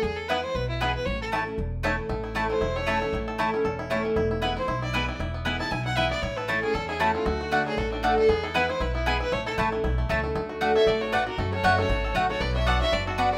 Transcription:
0.02 E2 G#4
0.16 A4
0.28 E3 G#3 B3 E4 B4 G#5
0.43 B3 E4 C5
0.55 B1 B2 B4
0.69 E4
0.81 E3 G#3 B3 E4 G#4 B4 G#5
0.95 B4
1.05 A1 A2 C#5
1.21 A4
1.32 E3 A3 C#4 E4 C#5 A5
1.46 C#4 E4
1.58 E1 E2
1.83 E3 A3 C#4 E4 C#5 A5
2.09 A1 A2 A3
2.24 E4
2.34 E3 A3 C#4 E4 C#5 A5
2.50 E3 C5
2.61 E1 E2 E4
2.76 A3 C#5
2.86 E3 A3 C#4 E4 A4 C#5 A5
3.02 A3 C#4 E4
3.13 A1 A2 E4
3.28 A4
3.38 E3 A3 C#4 E4 C#5 A5
3.54 C#4 E4
3.64 E1 E2 A4
3.79 E4
3.90 E3 A3 C#4 E4 C#5 A5
4.05 E3
4.16 E1 E2 E4
4.31 E4
4.42 E3 G#3 B3 E4 B4 G#5
4.57 E4 C5
4.68 B1 B2 E4
4.82 E4 D5
4.93 E3 G#3 B3 E4 B4 G#5
5.09 E3
5.20 E1 E2 E4
5.34 B3
5.45 E3 G#3 B3 E4 B4 G#5
5.60 E4 A5
5.71 B1 B2 E4 G#5
5.85 E4 F#5
5.96 E3 G#3 B3 E4 B4 E5 G#5
6.10 B3 E4 D5
6.22 A1 A2 E4 C#5
6.37 A4 B4
6.48 E3 A3 C#4 E4 A4 C#5 A5
6.63 C#4 E4 G#4
6.74 E2 A4
6.89 E4 G#4
7.00 E3 A3 C#4 E4 F#4 C#5 A5
7.14 E3 C#4 E4 F4
7.25 D2 D3 A3 F#4
7.41 F#4
7.51 D3 A3 D4 F#4 D5 F#5
7.66 F#3 G#4
7.77 A1 A2 F#4 A4
7.92 A3 D4
8.03 D3 A3 D4 F#4 A4 D5 F#5
8.18 A3 A4
8.28 E2 B3 G#4
8.43 E4 A4
8.54 E3 G#3 B3 E4 B4 G#5
8.69 B3 E4 C5
8.80 B1 B2 E4 B4
8.95 B3 E4
9.06 E3 G#3 B3 E4 G#4 B4 G#5
9.20 B3 E4 B4
9.32 A1 A2 A3 C#5
9.46 E4 A4
9.58 A1 E3 A3 C#4 E4 C#5 A5
9.72 E3 C#4 E4
9.84 B1 E2 E4
9.98 A3
10.09 C#2 E3 A3 C#4 E4 A4 C#5 A5
10.23 A3 C#4 E4
10.35 D2 D3 A3
10.49 F#4
10.61 D3 A3 D4 F#4 D5 F#5
10.75 A4 C#5 E5
10.86 A1 A2 A3 A4 D5
11.01 F#4 A4 C#5
11.12 G#2 A3 D4 F#4 B4 D5 F#5
11.27 F#4 A#4
11.38 F#2 A3 F#4 A4
11.52 C#4 A4 C#5
11.63 F#1 F#3 A3 C#4 F#4 C#5 E5 F#5
11.78 A3 C#4 F#4 A4 C#5
11.89 G#1 C#3 F#4
12.04 A4
12.14 A1 F#3 A3 C#4 F#4 C#5 F#5
12.29 F#4 A4 C#5
12.40 B1 B2 F#3 B4 D5
12.55 D4 C#5 E5
12.66 F#3 B3 D4 F#4 A4 D5 F#5
12.81 D4 F#4 C#5 E5
12.92 F#1 G#2 D4 B4 D5
13.07 D4 F#4 A4
13.18 F#2 B3 F#4 B4 D5 F#5
13.32 D4 B4 D5

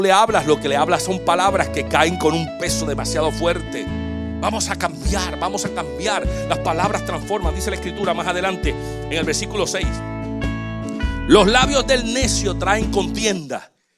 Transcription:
0.27 A1 A2 E3 A3 C#4 E4 A4
0.66 A3 C#4 E4 B4
0.86 E3 A3 C#4 E4
1.26 A3 C#4 E4 C#5
1.46 E2 A2 E3 A3 C#4 E4 C#5
1.87 E5
2.07 E3 A3 C#4 E4 F#5
2.47 E5
2.67 A1 A2 E3 A3 C#4 E4 C#5
3.06 B4
3.26 E3 A3 C#4 E4 A4
3.66 A3 C#4 E4
3.87 E2 A2 E3 A3 C#4 E4
4.46 E3 A3 C#4 E4
5.05 D2 D3 A3 D4 F#4 A4, kick, snare
5.45 B4, snare
5.64 D3 A3 D4 F#4, snare, hi-hat pedal
6.04 A3 D4 F#4 C#5, snare
6.24 A1 D3 A3 D4 F#4 C#5, kick, snare
6.45 snare
6.64 E5, snare
6.83 D3 A3 D4 F#4 D5, snare, hi-hat pedal
7.23 A4, snare
7.43 D2 D3 A3 D4 F#4, kick, snare
7.82 A3 D4 F#4, snare
8.04 D3 A3 D4 F#4, snare, hi-hat pedal
8.43 A3 D4 F#4, snare
8.63 A1 D3 A3 D4 F#4, kick, snare
9.03 snare
9.23 D3 A3 D4 F#4, snare, hi-hat pedal
9.62 snare
9.83 A1 A2 E3 A3 C#4 E4 A4, kick, snare
10.22 A3 C#4 E4, snare
10.42 A2 E3 A3 C#4 E4 C#5, kick, snare, hi-hat pedal
10.82 A3 C#4 E4, snare
10.93 snare
11.00 E1 E3 A3 C#4 B4, kick, snare
11.05 E4
11.39 A4, snare
11.62 A2 E3 A3 C#4 E4, kick, snare, hi-hat pedal
12.01 A3 C#4 E4, snare
12.21 A1 A2 E3 A3 C#4 E4, kick, snare
12.61 A3 C#4 E4, snare
12.82 A2 E3 A3 C#4 E4, kick, snare, hi-hat pedal
13.21 A3 C#4 E4, snare

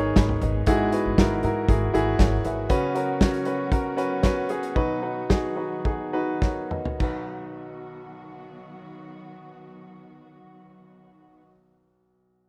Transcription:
Already playing: G#1 G#2 D#3 G#3 B3 D#4 G#4 A#4 B4 C#5
0.16 G#1 G#5 B5, kick, snare, closed hi-hat
0.29 floor tom
0.42 G#1 B4 D#5, closed hi-hat, floor tom
0.66 G#1 G#2 E3 G#3 E4 F#4 G#4, kick, closed hi-hat
0.92 E4 F#4 B4, closed hi-hat
1.06 G#1
1.18 G#1 E4 F#4 A#4, kick, snare, closed hi-hat
1.43 G#2 E4 F#4 A#4, closed hi-hat
1.68 G#1 E4 F#4 G#4, kick, closed hi-hat
1.93 G#1 E4 F#4 G#4 B5, closed hi-hat
2.19 G#1 A#4 C#5 G#5, kick, snare, closed hi-hat
2.44 G#1 G#4 B4 E5, closed hi-hat
2.70 C#3 F#3 B3 C#4 F#4 B4, kick, closed hi-hat
2.94 C#4 F#4 A#4, closed hi-hat
3.20 C#4 F#4 C#5, kick, snare, closed hi-hat
3.33 closed hi-hat
3.45 C#4 F#4 B4, closed hi-hat
3.71 C#4 F#4 A#4, kick, closed hi-hat
3.97 C#4 F#4 B4, closed hi-hat
4.23 C#4 F#4 B4, kick, snare, closed hi-hat
4.49 C#4 F#4 G#4, closed hi-hat
4.63 closed hi-hat
4.75 B2 D#3 F#3 D#4 F#4 B4, kick
5.02 D#4 F#4 B4
5.29 D#4 F#4 G#4, kick, snare
5.56 D#4 F#4 B4
5.85 D#4 F#4 G#4, kick
6.13 D#4 F#4 B4
6.42 A#4 C#5, kick, snare
6.71 B4 D#5, mid tom
6.85 floor tom
6.98 B1 D#3 F#3 B3 D#4 F#4, kick, crash
7.03 B4

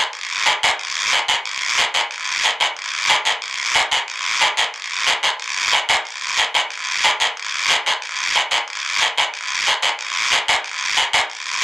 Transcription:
0.13 long guiro
0.46 short guiro
0.63 short guiro
0.79 long guiro
1.12 short guiro
1.28 short guiro
1.46 long guiro
1.78 short guiro
1.94 short guiro
2.11 long guiro
2.44 short guiro
2.60 short guiro
2.76 long guiro
3.09 short guiro
3.25 short guiro
3.42 long guiro
3.75 short guiro
3.91 short guiro
4.08 long guiro
4.41 short guiro
4.57 short guiro
4.74 long guiro
5.07 short guiro
5.23 short guiro
5.40 long guiro
5.73 short guiro
5.89 short guiro
6.05 long guiro
6.38 short guiro
6.54 short guiro
6.70 long guiro
7.04 short guiro
7.20 short guiro
7.37 long guiro
7.70 short guiro
7.86 short guiro
8.02 long guiro
8.35 short guiro
8.51 short guiro
8.68 long guiro
9.01 short guiro
9.18 short guiro
9.34 long guiro
9.67 short guiro
9.82 short guiro
9.99 long guiro
10.32 short guiro
10.48 short guiro
10.64 long guiro
10.97 short guiro
11.13 short guiro
11.30 long guiro

